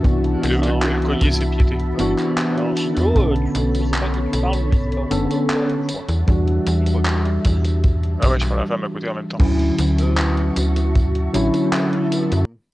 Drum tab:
CC |----------------|----------------|----------------|x---------------|
HH |xxxxxxxxxxxxxxxx|xxxxxxxxxxxxxxxx|xxxxxxxxxxxx----|xxxxxxxxxxxxxxxx|
TB |x-xxx-xxx-xxx-xx|x-xxx-xxx-xxx-xx|x-xxx-xxx-xx----|x-xxx-xxx-xxx-xx|
CP |----x------xx---|----x-------x---|----x------x----|----x-------x---|
BD |o-----o-o-------|o-------o-------|o-----o-o-o-----|o-------o-------|